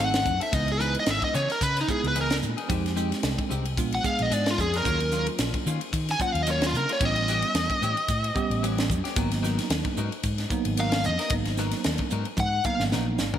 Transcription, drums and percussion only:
0.14 snare, ride
0.25 kick, hi-hat pedal
0.41 ride
0.53 kick, hi-hat pedal, ride
0.68 ride
0.80 snare, hi-hat pedal
0.95 ride
1.06 snare, hi-hat pedal, ride
1.22 kick, ride
1.34 hi-hat pedal
1.50 snare, ride
1.61 kick, hi-hat pedal, ride
1.77 snare, ride
1.88 kick, hi-hat pedal
2.04 ride
2.16 hi-hat pedal, ride
2.30 snare, ride
2.42 hi-hat pedal
2.58 ride
2.70 kick, hi-hat pedal, ride
2.86 snare, ride
2.97 hi-hat pedal
3.12 snare, ride
3.23 snare, hi-hat pedal, ride
3.39 kick, ride
3.50 hi-hat pedal
3.65 ride
3.77 kick, hi-hat pedal, ride
3.92 ride
4.04 kick, hi-hat pedal
4.19 ride
4.32 hi-hat pedal, ride
4.46 snare, ride
4.58 kick, hi-hat pedal
4.74 snare, ride
4.85 kick, hi-hat pedal, ride
5.00 ride
5.12 snare, hi-hat pedal
5.27 ride
5.39 snare, hi-hat pedal, ride
5.54 kick, ride
5.66 hi-hat pedal
5.81 ride
5.93 kick, hi-hat pedal, ride
6.09 snare, ride
6.20 kick, hi-hat pedal
6.35 ride
6.47 hi-hat pedal, ride
6.62 snare, ride
6.74 hi-hat pedal
6.89 ride
7.01 kick, hi-hat pedal, ride
7.16 ride
7.28 snare, hi-hat pedal
7.42 ride
7.55 snare, hi-hat pedal, ride
7.70 kick, ride
7.82 hi-hat pedal
7.97 ride
8.08 kick, hi-hat pedal, ride
8.24 ride
8.36 kick, hi-hat pedal
8.51 ride
8.64 hi-hat pedal, ride
8.78 snare, ride
8.90 kick, hi-hat pedal
9.05 snare, ride
9.16 kick, hi-hat pedal, ride
9.32 snare, ride
9.44 snare, hi-hat pedal
9.59 snare, ride
9.70 snare, hi-hat pedal, ride
9.85 kick, ride
9.97 hi-hat pedal
10.12 ride
10.23 kick, hi-hat pedal, ride
10.38 snare, ride
10.50 kick, hi-hat pedal
10.65 ride
10.77 hi-hat pedal, ride
10.92 snare, ride
11.04 hi-hat pedal
11.19 snare, ride
11.30 kick, hi-hat pedal, ride
11.45 snare, ride
11.57 snare, hi-hat pedal
11.71 snare, ride
11.84 snare, hi-hat pedal, ride
11.98 kick, ride
12.10 hi-hat pedal
12.25 ride
12.37 kick, hi-hat pedal, high tom
12.64 kick, hi-hat pedal
12.80 snare
12.92 snare, hi-hat pedal
13.18 snare, hi-hat pedal
13.34 floor tom

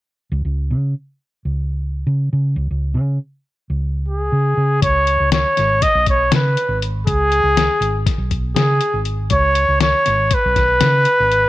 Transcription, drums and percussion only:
4.82 kick, closed hi-hat
5.07 closed hi-hat
5.32 snare, closed hi-hat
5.57 snare, closed hi-hat
5.82 kick, snare, closed hi-hat
6.06 kick, closed hi-hat
6.32 snare, closed hi-hat
6.57 closed hi-hat
6.82 closed hi-hat
7.07 kick, closed hi-hat
7.32 closed hi-hat
7.57 snare, closed hi-hat
7.82 closed hi-hat
8.06 kick, snare, closed hi-hat
8.31 kick, closed hi-hat
8.56 snare, closed hi-hat
8.81 closed hi-hat
9.05 closed hi-hat
9.30 kick, closed hi-hat
9.55 closed hi-hat
9.80 snare, closed hi-hat
10.06 snare, closed hi-hat
10.31 kick, closed hi-hat
10.56 kick, snare, closed hi-hat
10.81 snare, closed hi-hat
11.05 closed hi-hat
11.32 closed hi-hat

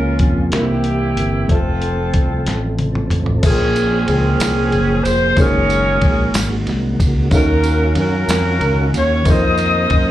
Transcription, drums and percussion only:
0.19 kick, closed hi-hat
0.52 snare, closed hi-hat
0.84 closed hi-hat
1.17 closed hi-hat
1.49 kick, closed hi-hat
1.82 closed hi-hat
2.14 kick, closed hi-hat
2.46 snare, closed hi-hat
2.79 closed hi-hat, high tom
2.95 mid tom
3.10 closed hi-hat, mid tom
3.26 floor tom
3.43 kick, crash, ride, tambourine
3.76 ride, tambourine
4.08 ride
4.40 snare, ride, tambourine
4.72 ride
5.05 ride, tambourine
5.37 kick, ride, tambourine
5.70 ride, tambourine
6.01 kick, ride
6.34 snare, ride, tambourine
6.67 snare, ride
7.00 kick, ride, tambourine
7.31 kick, ride, tambourine
7.64 ride, tambourine
7.95 ride
8.29 snare, ride, tambourine
8.61 ride
8.94 ride, tambourine
9.25 kick, ride, tambourine
9.57 ride, tambourine
9.90 kick, ride

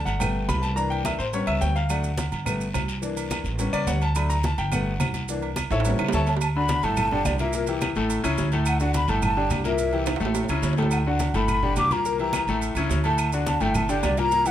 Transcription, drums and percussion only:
0.07 high conga, low agogo, short guiro, maracas
0.20 high conga, low conga, low agogo, claves, maracas
0.35 high conga
0.49 high conga, low timbale, low agogo, short guiro, claves, maracas
0.63 low agogo, short guiro, maracas
0.77 high conga, long guiro, maracas
0.91 high conga, low agogo
1.05 high conga, low timbale, low agogo, short guiro, claves, maracas
1.20 short guiro, maracas
1.33 high conga, low agogo, long guiro, maracas
1.47 high conga, low agogo, claves
1.61 low timbale, short guiro, maracas
1.75 low agogo, short guiro, maracas
1.89 high conga, low agogo, claves, maracas
2.04 high conga, maracas
2.17 high conga, low timbale, low agogo, short guiro, maracas
2.32 high conga, low agogo, short guiro, maracas
2.46 high conga, low conga, low agogo, long guiro, claves, maracas
2.60 high conga, maracas
2.74 high conga, low timbale, low agogo, short guiro, claves, maracas
2.88 low agogo, short guiro, maracas
3.03 high conga, long guiro, maracas
3.17 high conga, low agogo, maracas
3.31 high conga, low timbale, low agogo, short guiro, claves, maracas
3.45 short guiro, maracas
3.59 high conga, low agogo, long guiro, maracas
3.73 high conga, low agogo, claves, maracas
3.87 high conga, low timbale, short guiro, maracas
4.01 low agogo, short guiro, maracas
4.15 high conga, low agogo, long guiro, claves, maracas
4.30 high conga, maracas
4.43 high conga, low timbale, low agogo, short guiro, maracas
4.58 high conga, low agogo, short guiro, maracas
4.72 high conga, low conga, low agogo, long guiro, claves, maracas
4.86 high conga
5.00 high conga, low timbale, low agogo, short guiro, claves, maracas
5.14 high conga, low agogo, short guiro, maracas
5.28 high conga, long guiro, maracas
5.42 high conga, low agogo
5.56 high conga, low timbale, low agogo, short guiro, claves, maracas
5.71 high timbale, short guiro, maracas
5.80 high timbale
5.85 high conga, low agogo, maracas
5.90 low timbale
5.99 high conga, high timbale, low agogo, claves
6.09 low timbale
6.13 high conga, short guiro, maracas
6.27 low timbale, low agogo, short guiro, maracas
6.37 low timbale, long guiro
6.41 high conga, low agogo, claves, maracas
6.56 high conga
6.68 high conga, low timbale, low agogo, short guiro, maracas
6.83 high conga, low agogo, short guiro, maracas
6.97 high conga, low conga, low agogo, long guiro, claves, maracas
7.11 high conga, low conga
7.25 high conga, low timbale, low agogo, short guiro, claves, maracas
7.38 low agogo, short guiro, maracas
7.53 high conga, long guiro, maracas
7.67 high conga, low agogo, maracas
7.81 high conga, low timbale, low agogo, short guiro, claves, maracas
7.95 short guiro, maracas
8.10 high conga, low agogo, maracas
8.24 high conga, low agogo, claves, maracas
8.38 high conga, low timbale, short guiro, maracas
8.52 low agogo, short guiro, maracas
8.65 low agogo, long guiro, claves, maracas
8.80 high conga, maracas
8.94 high conga, low timbale, low agogo, short guiro, maracas
9.08 high conga, low agogo, short guiro, maracas
9.22 high conga, low conga, low agogo, long guiro, claves, maracas
9.37 high conga
9.50 high conga, low timbale, low agogo, short guiro, claves, maracas
9.64 low agogo, short guiro, maracas
9.78 high conga, long guiro, maracas
9.93 high conga, low agogo
10.06 high conga, high timbale, low agogo, short guiro, claves, maracas
10.16 high timbale
10.20 short guiro, maracas
10.25 low timbale
10.35 high conga, low timbale, low agogo, long guiro, maracas
10.44 low timbale
10.49 high conga, low agogo, claves, maracas
10.63 low timbale, short guiro, maracas
10.73 low timbale
10.77 low agogo, short guiro, maracas
10.82 low timbale
10.91 high conga, low agogo, long guiro, claves, maracas
11.06 high conga
11.19 high conga, low timbale, low agogo, short guiro, maracas
11.34 high conga, low agogo, short guiro, maracas
11.48 high conga, low conga, low agogo, claves, maracas
11.63 high conga, low conga
11.76 high conga, low timbale, low agogo, short guiro, claves, maracas
11.91 high conga, low agogo, short guiro, maracas
12.04 high conga, long guiro, maracas
12.18 high conga, low agogo
12.33 high conga, low timbale, low agogo, short guiro, claves, maracas
12.48 short guiro, maracas
12.61 high conga, low agogo, long guiro, maracas
12.75 high conga, low agogo, claves, maracas
12.89 high conga, low timbale, short guiro, maracas
13.04 low agogo, short guiro, maracas
13.18 high conga, low agogo, long guiro, claves, maracas
13.32 high conga, maracas
13.46 high conga, low timbale, low agogo, short guiro, maracas
13.60 low agogo, short guiro, maracas
13.74 high conga, low conga, low agogo, long guiro, claves, maracas
13.89 high conga, maracas
14.03 high conga, low timbale, low agogo, short guiro, claves, maracas
14.17 low agogo, short guiro, maracas
14.32 high conga, long guiro, maracas
14.45 high conga, low agogo, maracas

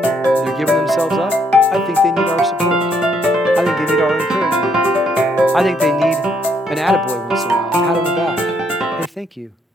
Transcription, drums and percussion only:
0.04 shaker
0.25 shaker
0.36 shaker
0.46 shaker
0.67 shaker
0.99 shaker
1.10 shaker
1.31 shaker
1.62 shaker
1.73 shaker
1.95 shaker
2.27 shaker
2.38 shaker
2.59 shaker
2.81 shaker
2.91 shaker
3.01 shaker
3.23 shaker
3.55 shaker
3.66 shaker
3.87 shaker
4.20 shaker
4.30 shaker
4.52 shaker
4.84 shaker
4.95 shaker
5.16 shaker
5.38 shaker
5.48 shaker
5.59 shaker
5.80 shaker
6.12 shaker
6.22 shaker
6.44 shaker
6.76 shaker
6.87 shaker
7.08 shaker
7.40 shaker
7.51 shaker
7.73 shaker
7.84 shaker
7.94 shaker
8.05 shaker
8.37 shaker
8.70 shaker
9.02 shaker

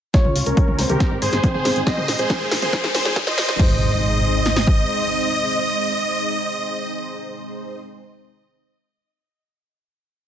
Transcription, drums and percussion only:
0.14 kick, snare, closed hi-hat
0.25 mid tom
0.36 open hi-hat
0.46 closed hi-hat
0.57 kick, closed hi-hat
0.68 mid tom
0.79 snare, open hi-hat
0.89 closed hi-hat, mid tom
1.00 kick, snare, closed hi-hat
1.22 open hi-hat
1.33 snare, closed hi-hat
1.44 kick, closed hi-hat
1.54 mid tom
1.65 snare, open hi-hat
1.76 closed hi-hat
1.87 kick, snare, closed hi-hat
1.98 mid tom
2.08 snare, open hi-hat
2.19 closed hi-hat
2.30 kick, snare, closed hi-hat
2.51 snare, open hi-hat
2.62 closed hi-hat, mid tom
2.73 kick, snare, closed hi-hat
2.84 snare
2.95 snare, open hi-hat
3.05 snare, closed hi-hat
3.16 kick, snare, closed hi-hat
3.27 snare
3.38 snare, open hi-hat
3.49 snare, closed hi-hat
3.59 kick, crash
4.46 snare
4.56 snare
4.67 kick

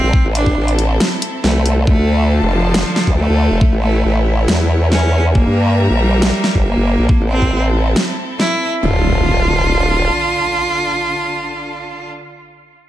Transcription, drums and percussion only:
0.13 kick
0.35 closed hi-hat
0.46 kick
0.68 closed hi-hat
0.79 closed hi-hat
1.00 snare
1.22 closed hi-hat
1.44 snare
1.66 closed hi-hat
1.87 kick
2.74 snare
2.96 snare
3.07 kick
3.61 kick
4.48 snare
4.92 snare
5.35 kick
6.22 snare
6.44 snare
6.55 kick
7.09 kick
7.42 kick
7.96 snare
8.40 snare

